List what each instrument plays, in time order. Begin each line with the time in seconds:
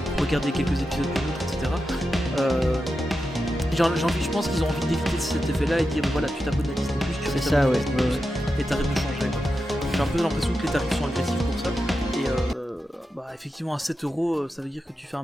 Already playing: string machine G#3 C4 F4 G4 C5
0.06 analog synth bass F1, synth arpeggio sound F3, closed hi-hat
0.18 synth arpeggio sound F3, kick, snare, closed hi-hat
0.30 analog synth bass D#1, synth arpeggio sound D#3, closed hi-hat
0.43 synth arpeggio sound C4, closed hi-hat
0.55 analog synth bass D#1, synth arpeggio sound F3, closed hi-hat
0.67 synth arpeggio sound F3, string machine A#4, kick, closed hi-hat
0.79 synth arpeggio sound D#3, closed hi-hat
0.91 analog synth bass F1, synth arpeggio sound C4, closed hi-hat
1.03 analog synth bass F1, synth arpeggio sound F3, closed hi-hat
1.16 synth arpeggio sound F3, kick, snare, closed hi-hat
1.28 synth arpeggio sound D#3, closed hi-hat
1.40 analog synth bass F1, synth arpeggio sound C4, closed hi-hat
1.52 analog synth bass D#1, synth arpeggio sound F3, closed hi-hat
1.65 synth arpeggio sound F3, kick, closed hi-hat
1.77 synth arpeggio sound D#3, closed hi-hat
1.89 analog synth bass F1, synth arpeggio sound C4, closed hi-hat
2.01 analog synth bass F1, synth arpeggio sound F3, closed hi-hat
2.13 synth arpeggio sound F3, kick, snare, closed hi-hat
2.25 analog synth bass C2, synth arpeggio sound D#3, closed hi-hat
2.38 synth arpeggio sound C4, closed hi-hat
2.50 analog synth bass C2, synth arpeggio sound F3, closed hi-hat
2.62 synth arpeggio sound D#3, string machine G3 A#3 D#4, kick, closed hi-hat
2.74 synth arpeggio sound C#3, closed hi-hat
2.87 analog synth bass D#2, synth arpeggio sound A#3, closed hi-hat
2.99 analog synth bass D#2, synth arpeggio sound D#3, closed hi-hat
3.11 synth arpeggio sound D#3, kick, snare, closed hi-hat
3.23 synth arpeggio sound C#3, closed hi-hat
3.35 analog synth bass A#1, synth arpeggio sound A#3, closed hi-hat
3.47 analog synth bass A#1, synth arpeggio sound D#3, closed hi-hat
3.60 synth arpeggio sound D#3, kick, closed hi-hat
3.72 synth arpeggio sound C#3, closed hi-hat
3.84 analog synth bass D#2, synth arpeggio sound A#3, closed hi-hat
3.96 analog synth bass D#2, synth arpeggio sound D#3, closed hi-hat
4.08 synth arpeggio sound D#3, kick, snare, closed hi-hat
4.21 analog synth bass C#2, synth arpeggio sound C#3, closed hi-hat
4.33 synth arpeggio sound A#3, closed hi-hat
4.45 analog synth bass C#2, synth arpeggio sound D#3, closed hi-hat
4.57 synth arpeggio sound D#3, kick, closed hi-hat
4.69 synth arpeggio sound C#3, snare, closed hi-hat
4.82 analog synth bass D#2, synth arpeggio sound A#3, closed hi-hat
4.94 analog synth bass D#2, synth arpeggio sound D#3, closed hi-hat
5.06 synth arpeggio sound D#3, kick, snare, closed hi-hat
5.18 synth arpeggio sound C#3, closed hi-hat
5.30 analog synth bass D#2, synth arpeggio sound A#3, closed hi-hat
5.43 analog synth bass C#2, synth arpeggio sound D#3, closed hi-hat
5.55 synth arpeggio sound D#3, kick, closed hi-hat
5.67 synth arpeggio sound C#3, snare, closed hi-hat
5.79 analog synth bass D#2, synth arpeggio sound D#4, kick, closed hi-hat
5.91 analog synth bass D#2, synth arpeggio sound G3, closed hi-hat
6.03 synth arpeggio sound C#3, kick, snare, closed hi-hat
6.16 analog synth bass A#1, synth arpeggio sound D#4, closed hi-hat
6.28 synth arpeggio sound D#4, closed hi-hat
6.40 analog synth bass A#1, synth arpeggio sound G3, closed hi-hat
6.52 synth arpeggio sound C#3, string machine F3 G#3 C#4 G#4 C#5, kick, closed hi-hat
6.64 synth arpeggio sound C3, closed hi-hat
6.77 analog synth bass C#2, synth arpeggio sound G#3, closed hi-hat
6.89 analog synth bass C#2, synth arpeggio sound C#3, closed hi-hat
7.01 synth arpeggio sound C#3, kick, snare, closed hi-hat
7.13 synth arpeggio sound C3, closed hi-hat
7.25 analog synth bass G#1, synth arpeggio sound G#3, closed hi-hat
7.38 analog synth bass G#1, synth arpeggio sound C#3, closed hi-hat
7.50 synth arpeggio sound C#3, kick, closed hi-hat
7.62 synth arpeggio sound C3, closed hi-hat
7.74 analog synth bass C#2, synth arpeggio sound G#3, closed hi-hat
7.86 analog synth bass C#2, synth arpeggio sound C#3, closed hi-hat
7.99 synth arpeggio sound C#3, kick, snare, closed hi-hat
8.11 analog synth bass G#1, synth arpeggio sound C3, closed hi-hat
8.23 synth arpeggio sound G#3, closed hi-hat
8.35 analog synth bass G#1, synth arpeggio sound C#3, closed hi-hat
8.47 synth arpeggio sound C#3, string machine C5, kick, closed hi-hat
8.60 synth arpeggio sound C3, closed hi-hat
8.72 analog synth bass C#2, synth arpeggio sound G#3, closed hi-hat
8.84 analog synth bass C#2, synth arpeggio sound C#3, closed hi-hat
8.96 synth arpeggio sound C#3, kick, snare, closed hi-hat
9.08 synth arpeggio sound C3, closed hi-hat
9.21 analog synth bass C#2, synth arpeggio sound G#3, closed hi-hat
9.33 analog synth bass G#1, synth arpeggio sound C#3, closed hi-hat
9.45 synth arpeggio sound C#3, kick, closed hi-hat
9.57 synth arpeggio sound C3, closed hi-hat
9.69 analog synth bass C#2, synth arpeggio sound G#3, closed hi-hat
9.82 analog synth bass C#2, synth arpeggio sound C#3, closed hi-hat
9.94 synth arpeggio sound C#3, kick, snare, closed hi-hat
10.06 analog synth bass G#1, synth arpeggio sound C3, closed hi-hat
10.18 synth arpeggio sound G#3, closed hi-hat
10.30 analog synth bass G#1, synth arpeggio sound C#3, closed hi-hat
10.42 synth arpeggio sound A#3, string machine A#3 C4 F4, kick, closed hi-hat
10.55 synth arpeggio sound G#3, closed hi-hat
10.67 analog synth bass A#1, synth arpeggio sound F4, closed hi-hat
10.79 analog synth bass A#1, synth arpeggio sound A#3, closed hi-hat
10.91 synth arpeggio sound A#3, kick, snare, closed hi-hat
11.03 synth arpeggio sound G#3, closed hi-hat
11.16 analog synth bass F2, synth arpeggio sound F4, closed hi-hat
11.28 analog synth bass F2, synth arpeggio sound A#3, closed hi-hat
11.40 synth arpeggio sound A#3, kick, closed hi-hat
11.52 synth arpeggio sound G#3, closed hi-hat
11.64 analog synth bass A#1, synth arpeggio sound F4, closed hi-hat
11.77 analog synth bass A#1, synth arpeggio sound A#3, closed hi-hat
11.89 synth arpeggio sound A#3, kick, snare, closed hi-hat
12.01 analog synth bass G#1, synth arpeggio sound G#3, closed hi-hat
12.13 synth arpeggio sound F4, closed hi-hat
12.25 analog synth bass G#1, synth arpeggio sound A#3, closed hi-hat
12.38 synth arpeggio sound A#3, kick, closed hi-hat
12.50 synth arpeggio sound G#3, closed hi-hat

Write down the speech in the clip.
pour regarder quelques épisodes d'une autre, etc. Euh, envie, je pense qu'ils ont envie d'éviter cet effet-là et dire, bah, voilà, tu t'abonnes à Disney+, tu restes abonné ouais. à Disney+, ouais, ouais. et t'arrêtes de changer, quoi. J'ai un peu l'impression que les tarifs sont agressifs pour ça, et euh, bah, effectivement, à 7 euros, euh, ça veut dire que tu fais un